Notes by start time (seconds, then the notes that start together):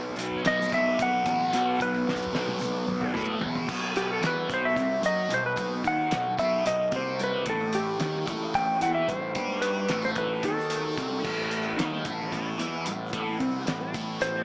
Already playing: B1 B2 F#3 B3
0.17 B1, closed hi-hat
0.44 B1 B2 F#3 B3 D#5, snare, closed hi-hat
0.59 high conga, low conga
0.71 B1 F#3 B3 E5, kick, snare, closed hi-hat
0.99 B1 F#5, kick, closed hi-hat
1.26 A1 F#3 B3, kick, closed hi-hat, high conga
1.39 low conga
1.51 B2 F#3 B3, closed hi-hat, low conga
1.79 B1 B2 F#3 B3 B4, kick, closed hi-hat, high conga
1.93 low conga
2.06 B1, snare
2.32 B1 B2 F#3 B3, snare, low conga
2.46 high tom, high conga, low conga
2.59 B1 F#3 B3, high tom
2.87 B1, mid tom
3.01 mid tom, high conga
3.13 A2 F#3 B3, mid tom, high conga
3.26 high conga
3.40 E2 B2 F#3 B3, floor tom, low conga
3.53 floor tom, low conga
3.67 B1 B2 D#3 F#3 B3, kick, crash, high conga
3.94 G4, closed hi-hat, low conga
4.13 A4
4.20 E2 E3 E4, snare, closed hi-hat
4.27 B4
4.34 high conga, low conga
4.49 B1 B2 B3, kick, snare, closed hi-hat
4.54 C5
4.65 E5
4.76 C2 C3 C4, kick, snare, closed hi-hat
5.01 F#2 F#3 F#4, closed hi-hat, high conga
5.06 D#5
5.29 B1 B2, closed hi-hat, low conga
5.34 C5
5.46 B4
5.56 B1 B2 B3, kick, closed hi-hat, high conga
5.83 D#2 D#3 D#4, kick, closed hi-hat, low conga
5.87 F#5
6.10 B1 B2, snare, closed hi-hat
6.25 high conga, low conga
6.38 B1 B2 B3 E5, kick, closed hi-hat
6.65 B1 B2 D#5, closed hi-hat
6.91 C2 C3 C4, kick, closed hi-hat, high conga
6.96 C5
7.19 closed hi-hat, low conga
7.24 B4
7.45 A1 A2 A3, kick, closed hi-hat, high conga
7.50 A4
7.73 G4, closed hi-hat
7.99 D#2 D#3 D#4, snare, closed hi-hat
8.15 high conga, low conga
8.25 A1 A2 A3, kick, closed hi-hat
8.54 A1 A2 A3 G5, kick, closed hi-hat
8.81 E2 E3 E4 F#5, closed hi-hat, high conga
8.95 E5
9.08 A1 A2 C5, kick, closed hi-hat, low conga
9.35 G2 G3 G4, kick, closed hi-hat, high conga
9.62 B4, closed hi-hat
9.89 A1 A2 A3, snare, closed hi-hat
10.05 C5, high conga, low conga
10.15 A1 A2 A3 B4, kick, closed hi-hat
10.43 D#2 D#3 D#4 A4, kick, snare, closed hi-hat
10.57 low conga
10.70 closed hi-hat, high conga
10.84 high conga
10.97 C2 C3 C4, kick, snare, closed hi-hat, low conga
11.10 low conga
11.23 A1 A2 B2 E3 A3, kick, crash, high conga
11.51 closed hi-hat
11.77 D#2 D#3 D#4, snare, closed hi-hat
11.91 high conga, low conga
12.05 A1 A2 A3, kick, closed hi-hat
12.32 A1 A2 A3, kick, snare, closed hi-hat
12.58 E2 E3 E4, closed hi-hat, high conga
12.85 A1 A2, closed hi-hat, low conga
13.13 A1 A2 A3, kick, closed hi-hat, high conga
13.39 C2 C3 C4, kick, closed hi-hat
13.66 A1 A2, snare, closed hi-hat
13.81 high conga, low conga
13.94 A1 A2 A3, kick, closed hi-hat
14.20 A1 A2 C5, closed hi-hat